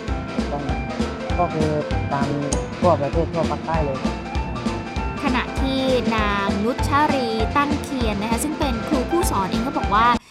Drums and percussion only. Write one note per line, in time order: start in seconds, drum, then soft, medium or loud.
0.08 kick loud
0.08 snare soft
0.27 snare soft
0.38 snare loud
0.38 hi-hat pedal loud
0.58 snare soft
0.69 kick loud
0.69 snare soft
0.88 snare soft
1.00 snare loud
1.00 hi-hat pedal medium
1.19 snare soft
1.30 kick loud
1.30 snare soft
1.49 snare soft
1.60 snare loud
1.60 hi-hat pedal loud
1.79 snare soft
1.91 kick loud
1.91 snare soft
2.10 snare soft
2.21 snare loud
2.21 hi-hat pedal medium
2.41 snare soft
2.52 kick loud
2.52 snare soft
2.71 snare soft
2.82 snare loud
2.82 hi-hat pedal medium
3.02 snare soft
3.13 kick loud
3.13 snare soft
3.32 snare soft
3.43 snare loud
3.43 hi-hat pedal medium
3.63 snare soft
3.74 kick loud
3.74 snare soft
3.93 snare soft
4.04 snare loud
4.04 hi-hat pedal medium
4.24 snare soft
4.35 kick loud
4.35 snare soft
4.55 snare soft
4.66 snare loud
4.66 hi-hat pedal medium
4.85 snare soft
4.96 kick loud
4.96 snare soft
5.16 snare soft
5.27 snare loud
5.27 hi-hat pedal medium
5.46 snare soft
5.57 kick loud
5.57 snare soft
5.76 snare soft
5.88 snare medium
5.88 hi-hat pedal loud
6.07 snare loud
6.18 kick loud
6.18 snare soft
6.28 snare soft
6.37 snare soft
6.49 snare loud
6.49 hi-hat pedal medium
6.68 snare soft
6.79 kick loud
6.79 snare soft
6.89 snare soft
6.98 snare soft
7.09 snare loud
7.09 hi-hat pedal medium
7.29 snare soft
7.40 kick loud
7.40 snare soft
7.50 snare soft
7.60 snare soft
7.71 snare loud
7.71 hi-hat pedal medium
7.90 snare soft
8.01 kick loud
8.01 snare soft
8.11 snare soft
8.20 snare soft
8.31 snare loud
8.31 hi-hat pedal medium
8.51 snare soft
8.62 kick loud
8.62 snare soft
8.72 snare soft
8.82 snare soft
8.93 snare loud
8.93 hi-hat pedal medium
9.12 snare soft
9.23 kick loud
9.23 snare soft
9.33 snare soft
9.42 snare soft
9.53 snare loud
9.53 hi-hat pedal medium
9.73 snare soft
9.83 kick loud
9.83 snare soft
9.93 snare soft
10.03 snare soft
10.14 snare loud
10.14 hi-hat pedal loud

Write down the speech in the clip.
ถูกต้องเลยก็คือตามทั่วประเทศทั่วภาคใต้เลยครับขณะที่นางนุชชารีตั้งเคียนนะคะซึ่งเป็นครูผู้สอนเองก็บอกว่า